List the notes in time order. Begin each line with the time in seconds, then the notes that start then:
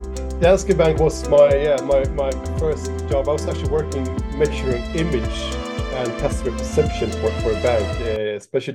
Already playing: C2 C3 G3 E4 C5
0.04 closed hi-hat
0.15 C4, closed hi-hat
0.30 closed hi-hat
0.43 G3, kick, closed hi-hat
0.58 closed hi-hat
0.69 G4, closed hi-hat
0.85 closed hi-hat
0.96 E4, kick, closed hi-hat
1.12 closed hi-hat
1.23 B3, closed hi-hat
1.38 closed hi-hat
1.50 B3, kick, closed hi-hat
1.65 closed hi-hat
1.77 E4, closed hi-hat
1.91 G1, closed hi-hat
2.04 C2 G3, kick, closed hi-hat
2.18 closed hi-hat
2.31 C4, closed hi-hat
2.44 E2, closed hi-hat
2.57 G3, kick, closed hi-hat
2.72 closed hi-hat
2.84 G4, closed hi-hat
2.99 closed hi-hat
3.10 E4, kick, closed hi-hat
3.25 closed hi-hat
3.37 G3, closed hi-hat
3.51 closed hi-hat
3.64 E2 G3, kick, closed hi-hat
3.79 closed hi-hat
3.90 C4, closed hi-hat
4.05 closed hi-hat
4.17 C2 A3 A4, kick, closed hi-hat
4.32 closed hi-hat
4.44 C4, closed hi-hat
4.57 E5, closed hi-hat
4.71 A3, kick, closed hi-hat
4.85 closed hi-hat
4.97 A4 D5, closed hi-hat
5.12 closed hi-hat
5.23 E4, kick, closed hi-hat
5.39 closed hi-hat
5.51 B3, closed hi-hat
5.65 closed hi-hat
5.78 A4, kick, closed hi-hat
5.92 closed hi-hat
6.04 E4, closed hi-hat
6.18 G1, closed hi-hat
6.30 C2 A3 D4 C5, kick, closed hi-hat
6.45 closed hi-hat
6.58 C4, closed hi-hat
6.70 E2 F5, closed hi-hat
6.85 A3, kick, closed hi-hat
6.99 closed hi-hat
7.10 A4 E5, closed hi-hat
7.26 closed hi-hat
7.38 E4, kick, closed hi-hat
7.53 closed hi-hat
7.65 B3, closed hi-hat
7.80 closed hi-hat
7.92 A4, kick, closed hi-hat
8.06 closed hi-hat